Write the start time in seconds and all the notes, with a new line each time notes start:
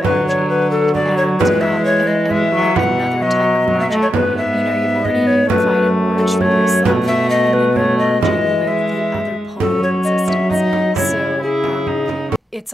0.04 D3 F#3 B4, frame drum
0.28 C#5
0.49 B4
0.71 A4
0.94 F#3 D5, frame drum
1.17 C#5
1.40 E3 G#3 B4, frame drum
1.61 E5
1.85 C#5
2.07 D#5
2.30 G#3 E5, frame drum
2.54 F#3
2.76 B2 E3 F#5, frame drum
3.22 F#3 D#5
3.68 F#3, frame drum
3.80 E5
3.90 A3 D#5
4.02 C#5
4.14 G#2 B3 B4, frame drum
4.37 E5
5.05 B3 D#5, frame drum
5.27 C#5
5.50 F#2 A3 B4, frame drum
6.18 A4
6.40 A3 C#5, frame drum
6.85 B2 A3 B4, frame drum
7.08 E5
7.30 D#5
7.53 B4
7.76 A3 C#5, frame drum
7.99 D#5
8.22 E3 G#3 D#5, frame drum
8.68 G#3 E5
9.14 frame drum
9.59 F#3 C#4 A4, frame drum
9.83 C#5
10.05 D#5
10.28 E5, frame drum
10.50 D#4 D#5, frame drum
10.73 frame drum
10.96 C#3 E4 C#5, frame drum
11.42 E4 G#4
11.64 frame drum
11.87 D#4, frame drum
12.09 frame drum
12.32 A2 C#4 A4, frame drum